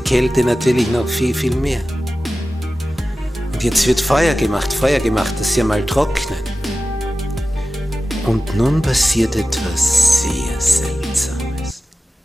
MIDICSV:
0, 0, Header, 1, 6, 480
1, 0, Start_track
1, 0, Tempo, 731707
1, 38, Time_signature, 4, 2, 24, 8
1, 7680, End_track
2, 0, Start_track
2, 0, Title_t, "Analog synth lead"
2, 0, Program_c, 0, 81
2, 40, Note_on_c, 0, 70, 105
2, 518, Note_on_c, 0, 67, 102
2, 528, Note_off_c, 0, 70, 0
2, 1142, Note_off_c, 0, 67, 0
2, 2441, Note_on_c, 0, 67, 109
2, 3878, Note_on_c, 0, 70, 103
2, 3888, Note_off_c, 0, 67, 0
2, 4198, Note_off_c, 0, 70, 0
2, 4357, Note_on_c, 0, 67, 102
2, 4981, Note_off_c, 0, 67, 0
2, 6277, Note_on_c, 0, 70, 110
2, 7621, Note_off_c, 0, 70, 0
2, 7680, End_track
3, 0, Start_track
3, 0, Title_t, "Analog synth pad"
3, 0, Program_c, 1, 89
3, 0, Note_on_c, 1, 58, 78
3, 0, Note_on_c, 1, 67, 96
3, 39, Note_on_c, 1, 51, 84
3, 39, Note_on_c, 1, 55, 79
3, 1931, Note_off_c, 1, 58, 0
3, 1932, Note_off_c, 1, 67, 0
3, 1939, Note_off_c, 1, 55, 0
3, 1960, Note_on_c, 1, 56, 74
3, 1960, Note_on_c, 1, 60, 77
3, 1961, Note_on_c, 1, 65, 94
3, 3852, Note_off_c, 1, 51, 0
3, 3860, Note_off_c, 1, 56, 0
3, 3860, Note_off_c, 1, 60, 0
3, 3860, Note_off_c, 1, 65, 0
3, 3879, Note_on_c, 1, 50, 87
3, 3879, Note_on_c, 1, 55, 77
3, 3879, Note_on_c, 1, 67, 96
3, 3880, Note_on_c, 1, 58, 77
3, 5779, Note_off_c, 1, 50, 0
3, 5779, Note_off_c, 1, 55, 0
3, 5797, Note_on_c, 1, 51, 82
3, 5797, Note_on_c, 1, 60, 79
3, 7680, Note_off_c, 1, 51, 0
3, 7680, Note_off_c, 1, 58, 0
3, 7680, Note_off_c, 1, 60, 0
3, 7680, Note_off_c, 1, 67, 0
3, 7680, End_track
4, 0, Start_track
4, 0, Title_t, "Clean electric guitar"
4, 0, Program_c, 2, 27
4, 37, Note_on_c, 2, 51, 77
4, 128, Note_off_c, 2, 51, 0
4, 159, Note_on_c, 2, 58, 72
4, 219, Note_off_c, 2, 58, 0
4, 278, Note_on_c, 2, 51, 70
4, 338, Note_off_c, 2, 51, 0
4, 399, Note_on_c, 2, 51, 99
4, 434, Note_off_c, 2, 51, 0
4, 520, Note_on_c, 2, 58, 79
4, 579, Note_off_c, 2, 58, 0
4, 761, Note_on_c, 2, 51, 94
4, 819, Note_off_c, 2, 51, 0
4, 881, Note_on_c, 2, 51, 74
4, 916, Note_off_c, 2, 51, 0
4, 1001, Note_on_c, 2, 51, 79
4, 1035, Note_off_c, 2, 51, 0
4, 1120, Note_on_c, 2, 58, 73
4, 1179, Note_off_c, 2, 58, 0
4, 1241, Note_on_c, 2, 51, 73
4, 1299, Note_off_c, 2, 51, 0
4, 1360, Note_on_c, 2, 58, 96
4, 1395, Note_off_c, 2, 58, 0
4, 1482, Note_on_c, 2, 58, 79
4, 1540, Note_off_c, 2, 58, 0
4, 1722, Note_on_c, 2, 51, 97
4, 1780, Note_off_c, 2, 51, 0
4, 1841, Note_on_c, 2, 51, 78
4, 1900, Note_off_c, 2, 51, 0
4, 1961, Note_on_c, 2, 56, 79
4, 2049, Note_off_c, 2, 56, 0
4, 2080, Note_on_c, 2, 63, 75
4, 2139, Note_off_c, 2, 63, 0
4, 2201, Note_on_c, 2, 56, 73
4, 2259, Note_off_c, 2, 56, 0
4, 2319, Note_on_c, 2, 56, 97
4, 2355, Note_off_c, 2, 56, 0
4, 2439, Note_on_c, 2, 63, 80
4, 2499, Note_off_c, 2, 63, 0
4, 2679, Note_on_c, 2, 56, 94
4, 2738, Note_off_c, 2, 56, 0
4, 2798, Note_on_c, 2, 56, 74
4, 2834, Note_off_c, 2, 56, 0
4, 2918, Note_on_c, 2, 56, 76
4, 2954, Note_off_c, 2, 56, 0
4, 3038, Note_on_c, 2, 63, 71
4, 3098, Note_off_c, 2, 63, 0
4, 3158, Note_on_c, 2, 56, 73
4, 3218, Note_off_c, 2, 56, 0
4, 3278, Note_on_c, 2, 63, 97
4, 3314, Note_off_c, 2, 63, 0
4, 3397, Note_on_c, 2, 63, 77
4, 3457, Note_off_c, 2, 63, 0
4, 3637, Note_on_c, 2, 56, 91
4, 3698, Note_off_c, 2, 56, 0
4, 3758, Note_on_c, 2, 56, 74
4, 3818, Note_off_c, 2, 56, 0
4, 3877, Note_on_c, 2, 55, 78
4, 3967, Note_off_c, 2, 55, 0
4, 3997, Note_on_c, 2, 62, 74
4, 4057, Note_off_c, 2, 62, 0
4, 4116, Note_on_c, 2, 55, 68
4, 4177, Note_off_c, 2, 55, 0
4, 4238, Note_on_c, 2, 55, 97
4, 4274, Note_off_c, 2, 55, 0
4, 4359, Note_on_c, 2, 62, 81
4, 4419, Note_off_c, 2, 62, 0
4, 4600, Note_on_c, 2, 55, 92
4, 4659, Note_off_c, 2, 55, 0
4, 4718, Note_on_c, 2, 55, 72
4, 4754, Note_off_c, 2, 55, 0
4, 4836, Note_on_c, 2, 55, 78
4, 4873, Note_off_c, 2, 55, 0
4, 4957, Note_on_c, 2, 62, 73
4, 5017, Note_off_c, 2, 62, 0
4, 5077, Note_on_c, 2, 55, 73
4, 5137, Note_off_c, 2, 55, 0
4, 5197, Note_on_c, 2, 62, 96
4, 5233, Note_off_c, 2, 62, 0
4, 5316, Note_on_c, 2, 62, 80
4, 5377, Note_off_c, 2, 62, 0
4, 5554, Note_on_c, 2, 55, 94
4, 5616, Note_off_c, 2, 55, 0
4, 5676, Note_on_c, 2, 55, 73
4, 5737, Note_off_c, 2, 55, 0
4, 5797, Note_on_c, 2, 60, 81
4, 5887, Note_off_c, 2, 60, 0
4, 5916, Note_on_c, 2, 67, 77
4, 5977, Note_off_c, 2, 67, 0
4, 6035, Note_on_c, 2, 60, 68
4, 6096, Note_off_c, 2, 60, 0
4, 6156, Note_on_c, 2, 60, 100
4, 6193, Note_off_c, 2, 60, 0
4, 6275, Note_on_c, 2, 67, 81
4, 6336, Note_off_c, 2, 67, 0
4, 6515, Note_on_c, 2, 60, 94
4, 6577, Note_off_c, 2, 60, 0
4, 6636, Note_on_c, 2, 60, 75
4, 6673, Note_off_c, 2, 60, 0
4, 6755, Note_on_c, 2, 60, 79
4, 6792, Note_off_c, 2, 60, 0
4, 6874, Note_on_c, 2, 67, 72
4, 6936, Note_off_c, 2, 67, 0
4, 6994, Note_on_c, 2, 60, 74
4, 7056, Note_off_c, 2, 60, 0
4, 7115, Note_on_c, 2, 67, 96
4, 7153, Note_off_c, 2, 67, 0
4, 7235, Note_on_c, 2, 67, 81
4, 7296, Note_off_c, 2, 67, 0
4, 7476, Note_on_c, 2, 60, 98
4, 7537, Note_off_c, 2, 60, 0
4, 7596, Note_on_c, 2, 60, 75
4, 7657, Note_off_c, 2, 60, 0
4, 7680, End_track
5, 0, Start_track
5, 0, Title_t, "Analog synth bass"
5, 0, Program_c, 3, 38
5, 38, Note_on_c, 3, 39, 87
5, 1934, Note_off_c, 3, 39, 0
5, 1958, Note_on_c, 3, 32, 90
5, 3854, Note_off_c, 3, 32, 0
5, 3877, Note_on_c, 3, 31, 89
5, 5774, Note_off_c, 3, 31, 0
5, 5797, Note_on_c, 3, 36, 88
5, 7680, Note_off_c, 3, 36, 0
5, 7680, End_track
6, 0, Start_track
6, 0, Title_t, "Drums"
6, 38, Note_on_c, 9, 36, 118
6, 38, Note_on_c, 9, 42, 91
6, 103, Note_off_c, 9, 36, 0
6, 104, Note_off_c, 9, 42, 0
6, 278, Note_on_c, 9, 42, 64
6, 344, Note_off_c, 9, 42, 0
6, 398, Note_on_c, 9, 38, 35
6, 398, Note_on_c, 9, 42, 63
6, 463, Note_off_c, 9, 38, 0
6, 463, Note_off_c, 9, 42, 0
6, 516, Note_on_c, 9, 38, 114
6, 516, Note_on_c, 9, 42, 84
6, 582, Note_off_c, 9, 38, 0
6, 582, Note_off_c, 9, 42, 0
6, 757, Note_on_c, 9, 42, 66
6, 823, Note_off_c, 9, 42, 0
6, 878, Note_on_c, 9, 42, 62
6, 943, Note_off_c, 9, 42, 0
6, 997, Note_on_c, 9, 36, 120
6, 997, Note_on_c, 9, 42, 92
6, 1062, Note_off_c, 9, 42, 0
6, 1063, Note_off_c, 9, 36, 0
6, 1238, Note_on_c, 9, 42, 65
6, 1304, Note_off_c, 9, 42, 0
6, 1358, Note_on_c, 9, 42, 64
6, 1424, Note_off_c, 9, 42, 0
6, 1477, Note_on_c, 9, 38, 122
6, 1477, Note_on_c, 9, 42, 88
6, 1543, Note_off_c, 9, 38, 0
6, 1543, Note_off_c, 9, 42, 0
6, 1718, Note_on_c, 9, 42, 64
6, 1784, Note_off_c, 9, 42, 0
6, 1837, Note_on_c, 9, 42, 64
6, 1903, Note_off_c, 9, 42, 0
6, 1957, Note_on_c, 9, 36, 117
6, 1957, Note_on_c, 9, 42, 85
6, 2023, Note_off_c, 9, 36, 0
6, 2023, Note_off_c, 9, 42, 0
6, 2197, Note_on_c, 9, 42, 60
6, 2263, Note_off_c, 9, 42, 0
6, 2319, Note_on_c, 9, 42, 61
6, 2384, Note_off_c, 9, 42, 0
6, 2438, Note_on_c, 9, 38, 114
6, 2438, Note_on_c, 9, 42, 85
6, 2503, Note_off_c, 9, 38, 0
6, 2503, Note_off_c, 9, 42, 0
6, 2677, Note_on_c, 9, 42, 62
6, 2743, Note_off_c, 9, 42, 0
6, 2796, Note_on_c, 9, 42, 61
6, 2862, Note_off_c, 9, 42, 0
6, 2917, Note_on_c, 9, 36, 118
6, 2917, Note_on_c, 9, 42, 89
6, 2983, Note_off_c, 9, 36, 0
6, 2983, Note_off_c, 9, 42, 0
6, 3157, Note_on_c, 9, 42, 62
6, 3222, Note_off_c, 9, 42, 0
6, 3277, Note_on_c, 9, 42, 62
6, 3343, Note_off_c, 9, 42, 0
6, 3396, Note_on_c, 9, 38, 116
6, 3396, Note_on_c, 9, 42, 86
6, 3461, Note_off_c, 9, 38, 0
6, 3461, Note_off_c, 9, 42, 0
6, 3637, Note_on_c, 9, 42, 61
6, 3703, Note_off_c, 9, 42, 0
6, 3757, Note_on_c, 9, 42, 61
6, 3823, Note_off_c, 9, 42, 0
6, 3877, Note_on_c, 9, 36, 114
6, 3877, Note_on_c, 9, 42, 86
6, 3943, Note_off_c, 9, 36, 0
6, 3943, Note_off_c, 9, 42, 0
6, 4118, Note_on_c, 9, 42, 61
6, 4183, Note_off_c, 9, 42, 0
6, 4237, Note_on_c, 9, 38, 34
6, 4237, Note_on_c, 9, 42, 60
6, 4302, Note_off_c, 9, 38, 0
6, 4302, Note_off_c, 9, 42, 0
6, 4357, Note_on_c, 9, 38, 109
6, 4357, Note_on_c, 9, 42, 84
6, 4423, Note_off_c, 9, 38, 0
6, 4423, Note_off_c, 9, 42, 0
6, 4597, Note_on_c, 9, 42, 61
6, 4663, Note_off_c, 9, 42, 0
6, 4718, Note_on_c, 9, 42, 59
6, 4783, Note_off_c, 9, 42, 0
6, 4837, Note_on_c, 9, 36, 113
6, 4838, Note_on_c, 9, 42, 86
6, 4903, Note_off_c, 9, 36, 0
6, 4903, Note_off_c, 9, 42, 0
6, 5077, Note_on_c, 9, 42, 59
6, 5143, Note_off_c, 9, 42, 0
6, 5197, Note_on_c, 9, 42, 59
6, 5263, Note_off_c, 9, 42, 0
6, 5318, Note_on_c, 9, 38, 113
6, 5318, Note_on_c, 9, 42, 82
6, 5384, Note_off_c, 9, 38, 0
6, 5384, Note_off_c, 9, 42, 0
6, 5557, Note_on_c, 9, 42, 59
6, 5623, Note_off_c, 9, 42, 0
6, 5678, Note_on_c, 9, 42, 60
6, 5744, Note_off_c, 9, 42, 0
6, 5797, Note_on_c, 9, 36, 105
6, 5798, Note_on_c, 9, 42, 84
6, 5863, Note_off_c, 9, 36, 0
6, 5863, Note_off_c, 9, 42, 0
6, 6037, Note_on_c, 9, 42, 60
6, 6103, Note_off_c, 9, 42, 0
6, 6158, Note_on_c, 9, 42, 59
6, 6224, Note_off_c, 9, 42, 0
6, 6277, Note_on_c, 9, 38, 104
6, 6277, Note_on_c, 9, 42, 82
6, 6342, Note_off_c, 9, 38, 0
6, 6342, Note_off_c, 9, 42, 0
6, 6517, Note_on_c, 9, 42, 59
6, 6583, Note_off_c, 9, 42, 0
6, 6638, Note_on_c, 9, 42, 61
6, 6703, Note_off_c, 9, 42, 0
6, 6756, Note_on_c, 9, 42, 83
6, 6757, Note_on_c, 9, 36, 112
6, 6822, Note_off_c, 9, 42, 0
6, 6823, Note_off_c, 9, 36, 0
6, 6997, Note_on_c, 9, 42, 59
6, 7062, Note_off_c, 9, 42, 0
6, 7118, Note_on_c, 9, 42, 61
6, 7183, Note_off_c, 9, 42, 0
6, 7238, Note_on_c, 9, 38, 108
6, 7238, Note_on_c, 9, 42, 82
6, 7303, Note_off_c, 9, 38, 0
6, 7303, Note_off_c, 9, 42, 0
6, 7477, Note_on_c, 9, 42, 60
6, 7543, Note_off_c, 9, 42, 0
6, 7596, Note_on_c, 9, 42, 58
6, 7662, Note_off_c, 9, 42, 0
6, 7680, End_track
0, 0, End_of_file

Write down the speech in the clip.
Kälte natürlich noch viel, viel mehr. Und jetzt wird Feuer gemacht, Feuer gemacht, dass sie einmal trocknen. Und nun passiert etwas sehr Seltsames.